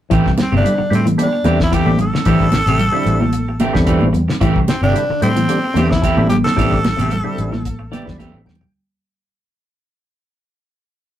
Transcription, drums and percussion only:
0.11 kick, closed hi-hat
0.26 kick, snare
0.38 snare, closed hi-hat, high conga, low conga
0.53 high conga
0.65 closed hi-hat, low conga
0.92 closed hi-hat, low conga
1.06 closed hi-hat, high conga
1.18 closed hi-hat, high conga
1.44 closed hi-hat, high conga
1.60 kick, snare
1.73 kick, closed hi-hat
1.86 high conga
1.98 closed hi-hat, low conga
2.15 snare
2.25 kick, closed hi-hat
2.40 kick
2.52 snare, closed hi-hat, high conga
2.67 closed hi-hat
2.79 closed hi-hat, low conga
3.05 closed hi-hat, low conga
3.21 high conga
3.33 closed hi-hat
3.60 closed hi-hat, high conga
3.75 kick, snare
3.87 kick, closed hi-hat
4.01 high conga
4.14 closed hi-hat, low conga
4.29 snare
4.41 kick, closed hi-hat
4.56 kick
4.68 snare, closed hi-hat, high conga
4.96 closed hi-hat
5.22 closed hi-hat, low conga
5.36 closed hi-hat, high conga
5.49 closed hi-hat
5.76 snare, closed hi-hat, high conga
5.91 kick, snare
6.03 kick, closed hi-hat
6.17 high conga
6.30 closed hi-hat, high conga, low conga
6.46 snare
6.58 kick, closed hi-hat
6.72 kick
6.84 snare, closed hi-hat, high conga, low conga
6.99 closed hi-hat, high conga
7.11 closed hi-hat, low conga
7.38 closed hi-hat, low conga
7.53 snare, high conga
7.65 kick, closed hi-hat
7.93 snare, closed hi-hat, high conga
8.02 high conga
8.07 kick, snare, low conga
8.19 kick, closed hi-hat, high conga
8.28 low conga
8.46 snare, low conga
8.55 low conga
8.61 floor tom, low conga

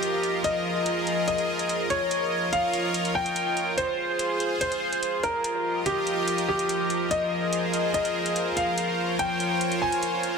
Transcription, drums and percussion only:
0.03 closed hi-hat
0.23 closed hi-hat
0.44 closed hi-hat
0.86 closed hi-hat
1.07 closed hi-hat
1.28 closed hi-hat
1.38 closed hi-hat
1.59 closed hi-hat
1.69 closed hi-hat
1.90 closed hi-hat
2.11 closed hi-hat
2.53 closed hi-hat
2.73 closed hi-hat
2.94 closed hi-hat
3.05 closed hi-hat
3.26 closed hi-hat
3.36 closed hi-hat
3.57 closed hi-hat
3.78 closed hi-hat
4.19 closed hi-hat
4.40 closed hi-hat
4.61 closed hi-hat
4.72 closed hi-hat
4.93 closed hi-hat
5.03 closed hi-hat
5.23 closed hi-hat
5.44 closed hi-hat
5.86 closed hi-hat
6.07 closed hi-hat
6.28 closed hi-hat
6.38 closed hi-hat
6.59 closed hi-hat
6.69 closed hi-hat
6.90 closed hi-hat
7.11 closed hi-hat
7.53 closed hi-hat
7.73 closed hi-hat
7.94 closed hi-hat
8.05 closed hi-hat
8.26 closed hi-hat
8.36 closed hi-hat
8.57 closed hi-hat
8.78 closed hi-hat
9.19 closed hi-hat
9.40 closed hi-hat
9.61 closed hi-hat
9.72 closed hi-hat
9.92 closed hi-hat
10.03 closed hi-hat
10.23 closed hi-hat

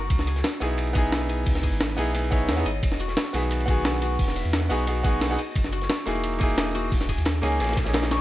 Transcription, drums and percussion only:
0.10 kick, closed hi-hat, ride
0.19 snare
0.27 closed hi-hat, ride
0.36 snare, closed hi-hat
0.44 snare, closed hi-hat, ride
0.53 ride
0.61 snare, closed hi-hat, ride
0.70 closed hi-hat
0.78 closed hi-hat, ride
0.87 ride
0.95 kick, closed hi-hat, ride
1.12 snare, closed hi-hat, ride
1.29 closed hi-hat, ride
1.46 kick, closed hi-hat, open hi-hat
1.55 snare, ride
1.63 kick, closed hi-hat, ride
1.73 closed hi-hat, ride
1.80 snare, closed hi-hat, ride
1.98 closed hi-hat, ride
2.06 closed hi-hat
2.15 closed hi-hat, ride
2.24 ride
2.32 kick, closed hi-hat, ride
2.49 snare, closed hi-hat, ride
2.58 snare
2.66 closed hi-hat, ride
2.83 kick, closed hi-hat, ride
2.92 snare
3.00 closed hi-hat, ride
3.08 snare, closed hi-hat
3.17 snare, closed hi-hat, ride
3.26 ride
3.34 snare, closed hi-hat, ride
3.43 closed hi-hat
3.51 closed hi-hat, ride
3.60 ride
3.68 kick, closed hi-hat, ride
3.85 snare, closed hi-hat, ride
4.02 closed hi-hat, ride
4.19 kick, closed hi-hat, open hi-hat
4.28 snare, ride
4.36 closed hi-hat, ride
4.45 closed hi-hat, ride
4.53 snare, closed hi-hat, ride
4.70 closed hi-hat, ride
4.79 closed hi-hat
4.87 closed hi-hat, ride
4.97 ride
5.04 kick, closed hi-hat, ride
5.21 snare, closed hi-hat, ride
5.31 snare
5.38 closed hi-hat, ride
5.56 kick, closed hi-hat, ride
5.64 snare
5.73 closed hi-hat, ride
5.81 snare, closed hi-hat
5.89 snare, closed hi-hat, ride
5.99 ride
6.07 snare, closed hi-hat, ride
6.16 closed hi-hat
6.23 closed hi-hat, ride
6.33 ride
6.40 kick, closed hi-hat, ride
6.58 snare, closed hi-hat, ride
6.74 closed hi-hat, ride
6.92 kick, closed hi-hat, open hi-hat
7.01 snare, ride
7.09 kick, closed hi-hat, ride
7.18 closed hi-hat, ride
7.25 snare, closed hi-hat, ride
7.43 closed hi-hat, ride
7.52 closed hi-hat
7.60 snare, closed hi-hat, ride
7.64 snare, ride
7.69 snare, ride
7.72 snare, ride
7.76 kick, snare, closed hi-hat, ride
7.85 snare, closed hi-hat, ride
7.93 snare, closed hi-hat, ride
8.03 snare, ride
8.11 snare, closed hi-hat, ride

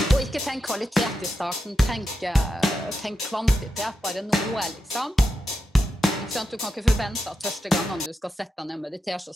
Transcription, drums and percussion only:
0.10 kick, closed hi-hat
0.38 closed hi-hat
0.67 closed hi-hat
0.96 snare, closed hi-hat
1.24 closed hi-hat
1.52 closed hi-hat
1.79 kick, closed hi-hat
2.07 closed hi-hat
2.35 kick, closed hi-hat
2.63 snare, closed hi-hat
2.91 closed hi-hat
3.20 closed hi-hat
3.48 kick, closed hi-hat
3.76 closed hi-hat
4.04 closed hi-hat
4.32 snare, closed hi-hat
4.62 closed hi-hat
4.90 closed hi-hat
5.18 kick, closed hi-hat
5.47 closed hi-hat
5.75 kick, closed hi-hat
6.03 snare, closed hi-hat
6.31 closed hi-hat
6.59 closed hi-hat
6.88 kick, closed hi-hat
7.15 closed hi-hat
7.44 closed hi-hat
7.71 snare, closed hi-hat
8.00 closed hi-hat

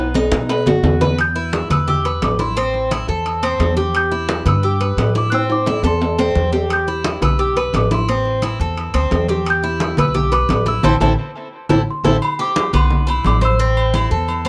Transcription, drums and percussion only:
0.14 high conga, low timbale
0.32 high conga, low timbale
0.49 low timbale
0.66 low conga, low timbale
0.84 low conga, low timbale
1.01 low conga, low timbale
1.19 high conga, high timbale
1.36 high conga
1.53 high conga, high timbale, low timbale
1.71 high conga, low conga, high timbale
1.88 high conga, low conga
2.05 high conga, high timbale
2.22 high conga, high timbale, low timbale
2.39 high conga
2.57 high conga, high timbale
2.74 high conga
2.91 high conga, high timbale, low timbale
3.08 high conga
3.26 high conga, high timbale
3.43 high conga, high timbale
3.60 high conga, high timbale, low timbale
3.77 high conga
3.94 high conga, high timbale
4.11 high conga
4.29 high conga, high timbale, low timbale
4.46 high conga, low conga, high timbale
4.63 high conga
4.80 high conga, high timbale
4.98 high conga, high timbale, low timbale
5.15 high conga
5.32 high conga, high timbale
5.50 high conga, high timbale
5.66 high conga, low timbale
5.84 high conga, low timbale
6.01 high conga, low timbale
6.18 high conga, low timbale
6.35 high conga
6.53 low timbale
6.70 high conga, high timbale
6.87 high conga
7.04 high conga, high timbale, low timbale
7.22 high conga, low conga, high timbale
7.39 high conga
7.56 high conga, high timbale
7.74 high conga, high timbale, low timbale
7.91 high conga
8.09 high conga, high timbale
8.25 high conga
8.42 high conga, high timbale, low timbale
8.60 high conga
8.77 high conga, high timbale
8.94 high conga, high timbale
9.11 high conga, high timbale, low timbale
9.28 high conga
9.45 high conga, high timbale
9.63 high conga
9.80 high conga, high timbale, low timbale
9.97 high conga, low conga, high timbale
10.15 high conga, low conga
10.32 high conga, high timbale
10.49 high conga, high timbale, low timbale
10.66 high conga
10.83 low conga, high timbale
11.01 low conga, high timbale
11.69 low conga, high timbale
12.04 low conga, high timbale
12.22 high conga, low agogo
12.39 high conga
12.56 high conga, low timbale, low agogo
12.73 high conga, low conga, low agogo
12.90 high conga, low conga
13.08 high conga, low agogo
13.24 high conga, low timbale, low agogo
13.41 high conga, low agogo
13.59 high conga
13.76 high conga, low agogo
13.94 high conga, low timbale, low agogo
14.11 high conga
14.28 high conga, low agogo
14.45 high conga

